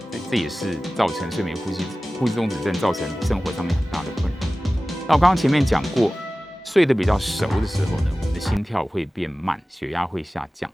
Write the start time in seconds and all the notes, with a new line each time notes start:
Already playing: C4 E4 G4 B4 B5
0.01 closed hi-hat
0.12 G2, open hi-hat
0.25 A1, closed hi-hat
0.36 snare, closed hi-hat
0.49 G1
0.60 A1 C4 E4 G4 B4, open hi-hat
0.73 closed hi-hat
0.84 snare, closed hi-hat
0.96 A2, closed hi-hat
1.08 G2 D4 F#4 A4 B4 A5, open hi-hat
1.20 G2, closed hi-hat
1.32 D4 F#4 A4 B4, snare, closed hi-hat
1.56 open hi-hat
1.67 G2, closed hi-hat
1.79 snare, closed hi-hat
1.91 closed hi-hat
2.03 D2, open hi-hat
2.15 G1, closed hi-hat
2.27 snare, closed hi-hat
2.50 D4 F#4 A4 B4, open hi-hat
2.63 D2, closed hi-hat
2.74 D2, snare, closed hi-hat
2.86 E5, closed hi-hat
2.98 G2 D4 F#4 A4 B4, open hi-hat
3.10 G2, closed hi-hat
3.22 A1 C4 E4 G4 B4, kick, snare, closed hi-hat
3.46 snare, open hi-hat
3.58 A2, closed hi-hat
3.70 kick, snare, closed hi-hat
3.82 closed hi-hat
3.94 G2, snare, open hi-hat
4.06 A1, closed hi-hat
4.17 kick, snare, closed hi-hat
4.30 G1
4.41 A1 C4 E4 G4 B4, kick, snare, open hi-hat
4.53 closed hi-hat
4.65 kick, snare, closed hi-hat
4.77 A2, closed hi-hat
4.89 C4 E4 G4 B4 C5, snare, open hi-hat
5.01 E1, closed hi-hat
5.13 D4 E4 F#4 G4 B4 D5, kick, snare, closed hi-hat
5.25 snare
5.37 snare, open hi-hat
5.49 E1, snare, closed hi-hat
5.60 E5, kick, snare, closed hi-hat
5.72 E5, snare, closed hi-hat
5.84 D2, snare, open hi-hat
5.96 E2, snare, closed hi-hat
6.08 E5
7.03 A1 C4 E4 G4 B4 G5, kick, closed hi-hat, crash, tambourine, cabasa
7.15 tambourine, cabasa
7.27 open hi-hat, tambourine, low conga, cabasa
7.39 A2, cross-stick, closed hi-hat, tambourine, cabasa
7.51 kick, clap, closed hi-hat, tambourine, cabasa
7.63 closed hi-hat, tambourine, cabasa
7.75 G2, open hi-hat, tambourine, cabasa
7.86 A1, closed hi-hat, tambourine, cabasa
7.98 G1, kick, closed hi-hat, tambourine, cabasa
8.11 G1, tambourine, low conga, cabasa
8.22 A1 C4 E4 G4 B4, kick, open hi-hat, tambourine, cabasa
8.35 closed hi-hat, tambourine, cabasa
8.46 kick, clap, closed hi-hat, tambourine, high conga, cabasa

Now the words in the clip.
这这也是造成睡眠呼吸呼吸中止症造成生活上面很大的困扰。那我刚刚前面讲过，睡得比较熟的时候呢，我们的心跳会变慢，血压会下降。